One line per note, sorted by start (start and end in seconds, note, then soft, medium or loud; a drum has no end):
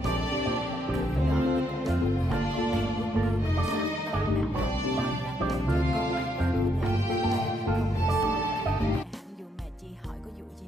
0.03 0.24 A#1 medium
0.03 0.16 A#2 medium
0.03 2.28 D3 medium
0.03 0.16 F3 medium
0.03 2.28 C4 medium
0.03 0.86 D4 medium
0.03 0.19 G4 medium
0.03 1.16 G4 medium
0.03 0.17 C5 medium
0.03 0.86 D5 loud
0.03 0.16 D5 medium
0.18 muted clean electric guitar stroke medium
0.31 0.44 C4 medium
0.31 0.44 D4 medium
0.31 0.45 G4 loud
0.31 muted clean electric guitar stroke soft
0.46 0.56 A#2 medium
0.46 0.52 D4 soft
0.46 0.52 G4 soft
0.46 0.58 G4 soft
0.46 0.58 C5 medium
0.46 0.57 D5 medium
0.60 0.73 A#2 soft
0.60 0.73 F3 medium
0.73 muted clean electric guitar stroke medium
0.88 1.18 A#1 medium
0.88 1.01 C4 medium
0.88 1.01 D4 medium
0.88 1.03 G4 medium
0.88 1.01 G4 medium
0.88 1.02 C5 medium
0.88 1.01 D5 medium
1.03 1.08 D4 soft
1.03 1.08 G4 soft
1.03 muted clean electric guitar stroke soft
1.16 1.37 D2 loud
1.16 2.00 C4 medium
1.16 1.23 F4 soft
1.16 3.41 F4 medium
1.16 1.23 A4 soft
1.16 2.00 C5 loud
1.16 muted clean electric guitar stroke soft
1.31 1.44 D3 medium
1.31 1.44 A3 medium
1.31 1.44 C4 medium
1.31 1.45 F4 medium
1.31 1.45 A4 medium
1.45 1.58 C4 medium
1.45 1.57 C4 medium
1.45 1.58 F4 medium
1.45 1.57 F4 medium
1.45 1.58 A4 medium
1.45 1.57 A4 medium
1.60 muted clean electric guitar stroke soft
1.73 muted clean electric guitar stroke soft
1.87 1.98 F2 medium
1.87 2.01 C4 medium
1.87 2.01 F4 medium
1.87 2.02 C5 medium
2.01 2.16 G1 medium
2.01 2.14 C4 medium
2.01 2.14 F4 medium
2.01 2.14 A4 medium
2.01 muted clean electric guitar stroke soft
2.16 2.31 F1 loud
2.16 muted clean electric guitar stroke soft
2.29 2.50 G1 loud
2.29 2.42 G2 medium
2.29 3.42 A#2 medium
2.29 2.42 D3 soft
2.29 4.54 A3 medium
2.29 2.45 A#3 medium
2.29 3.13 D4 medium
2.29 2.44 F4 medium
2.29 2.43 A4 medium
2.29 3.13 D5 medium
2.44 muted clean electric guitar stroke soft
2.57 2.71 A#3 medium
2.57 2.71 F4 medium
2.57 2.71 A4 medium
2.57 muted clean electric guitar stroke soft
2.72 2.83 G2 medium
2.72 2.84 A#3 medium
2.72 2.78 F4 soft
2.72 2.84 F4 medium
2.72 2.84 A4 medium
2.72 2.78 A4 soft
2.87 2.99 G2 medium
2.87 2.99 D3 medium
3.01 muted clean electric guitar stroke soft
3.14 3.44 G1 medium
3.14 3.27 A#3 medium
3.14 3.30 A#3 medium
3.14 3.27 F4 medium
3.14 3.28 F4 medium
3.14 3.28 A4 medium
3.29 3.35 F4 soft
3.29 3.34 A4 soft
3.29 muted clean electric guitar stroke soft
3.41 3.63 F1 medium
3.41 4.55 D#3 medium
3.41 5.66 G3 medium
3.41 4.25 D#4 medium
3.41 4.54 D#4 medium
3.41 3.49 D#4 soft
3.41 3.49 G4 soft
3.41 4.25 D#5 loud
3.41 muted clean electric guitar stroke soft
3.57 3.70 F3 medium
3.57 3.69 D#4 medium
3.57 3.70 A4 medium
3.57 3.70 D5 medium
3.70 3.84 A3 medium
3.70 3.84 D4 medium
3.70 3.82 D#4 medium
3.70 3.84 D#4 medium
3.70 3.84 G4 medium
3.70 3.83 A4 medium
3.70 3.83 D5 medium
3.85 muted clean electric guitar stroke soft
3.99 muted clean electric guitar stroke soft
4.13 4.24 G1 medium
4.13 4.26 D#4 medium
4.13 4.26 A4 medium
4.13 4.28 D#5 medium
4.27 4.42 G1 medium
4.27 4.40 A3 medium
4.27 4.41 D4 medium
4.27 4.41 D#4 medium
4.27 4.41 G4 loud
4.27 muted clean electric guitar stroke soft
4.40 4.56 A1 loud
4.40 muted clean electric guitar stroke soft
4.54 4.76 A#1 loud
4.54 4.69 A#2 medium
4.54 6.80 C3 medium
4.54 4.69 F3 soft
4.54 5.39 D4 medium
4.54 6.80 D4 medium
4.54 4.75 G4 medium
4.54 4.69 C5 medium
4.54 5.38 D5 loud
4.54 4.68 D5 medium
4.70 muted clean electric guitar stroke soft
4.82 4.97 C4 medium
4.82 4.97 D4 medium
4.82 4.97 G4 loud
4.82 muted clean electric guitar stroke soft
4.97 5.08 A#2 medium
4.97 5.04 D4 soft
4.97 5.04 G4 soft
4.97 5.10 G4 soft
4.97 5.10 C5 medium
4.97 5.10 D5 medium
5.12 5.25 A#2 medium
5.12 5.25 F3 medium
5.25 muted clean electric guitar stroke soft
5.40 5.69 A#1 medium
5.40 5.53 C4 medium
5.40 5.53 D4 medium
5.40 5.53 G4 medium
5.40 5.56 G4 medium
5.40 5.53 C5 medium
5.40 5.53 D5 medium
5.54 5.60 D4 soft
5.54 5.60 G4 soft
5.54 muted clean electric guitar stroke soft
5.67 5.89 D2 loud
5.67 6.81 F3 medium
5.67 5.83 C4 medium
5.67 5.81 F4 medium
5.67 5.74 F4 soft
5.67 6.52 F4 medium
5.67 5.74 A4 soft
5.67 5.80 A4 medium
5.67 6.52 F5 loud
5.82 5.96 D3 medium
5.82 5.96 A3 medium
5.82 muted clean electric guitar stroke medium
5.95 6.10 C4 medium
5.95 6.10 F4 medium
5.95 6.10 A4 medium
5.95 muted clean electric guitar stroke soft
6.10 6.23 C4 soft
6.10 6.23 F4 medium
6.10 6.23 A4 medium
6.24 muted clean electric guitar stroke soft
6.38 6.50 F2 medium
6.38 6.51 C4 medium
6.38 6.51 F4 medium
6.38 6.52 C5 medium
6.52 6.68 G1 medium
6.52 6.67 C4 medium
6.52 6.67 F4 medium
6.52 6.67 A4 loud
6.52 muted clean electric guitar stroke soft
6.67 6.82 F1 medium
6.67 muted clean electric guitar stroke soft
6.81 7.02 G1 loud
6.81 6.95 G2 medium
6.81 7.94 A#2 medium
6.81 6.95 D3 medium
6.81 9.04 A3 medium
6.81 6.97 A#3 medium
6.81 7.94 F4 medium
6.81 6.95 F4 medium
6.81 7.65 G4 medium
6.81 6.95 A4 medium
6.81 7.65 G5 loud
6.96 muted clean electric guitar stroke medium
7.09 7.23 A#3 medium
7.09 7.23 F4 medium
7.09 7.23 A4 loud
7.09 muted clean electric guitar stroke soft
7.23 7.34 G2 medium
7.23 7.36 A#3 medium
7.23 7.36 F4 soft
7.23 7.30 F4 soft
7.23 7.35 A4 medium
7.23 7.30 A4 soft
7.39 7.52 G2 medium
7.39 7.52 D3 medium
7.51 muted clean electric guitar stroke soft
7.66 7.95 G1 medium
7.66 7.82 A#3 medium
7.66 7.80 A#3 medium
7.66 7.80 F4 medium
7.66 7.80 A4 medium
7.66 7.79 A4 medium
7.80 7.87 F4 soft
7.80 7.87 A4 soft
7.80 muted clean electric guitar stroke soft
7.94 8.15 F1 medium
7.94 9.04 D#3 medium
7.94 9.04 D4 medium
7.94 8.01 D#4 soft
7.94 9.04 G4 medium
7.94 8.01 G4 soft
7.94 8.72 A4 medium
7.94 8.72 A5 loud
7.94 muted clean electric guitar stroke soft
8.08 8.22 F3 medium
8.08 8.21 D#4 medium
8.08 8.22 A4 medium
8.08 8.22 D5 medium
8.22 8.37 A3 medium
8.22 8.37 D4 medium
8.22 8.35 D#4 medium
8.22 8.37 D#4 medium
8.22 8.37 G4 medium
8.22 8.35 A4 medium
8.22 8.35 D5 medium
8.37 muted clean electric guitar stroke soft
8.52 muted clean electric guitar stroke soft
8.66 8.76 G1 medium
8.66 8.78 D#4 medium
8.66 8.78 A4 medium
8.66 8.80 D#5 medium
8.80 8.95 G1 medium
8.80 8.93 A3 medium
8.80 8.93 D4 medium
8.80 8.87 D#4 medium
8.80 8.93 D#4 medium
8.80 8.93 G4 loud
8.80 8.87 D#5 medium
8.80 muted clean electric guitar stroke soft
8.87 8.94 F4 medium
8.87 8.94 F5 medium
8.94 9.04 A1 medium
8.94 9.01 G4 medium
8.94 9.01 G5 medium
8.94 muted clean electric guitar stroke soft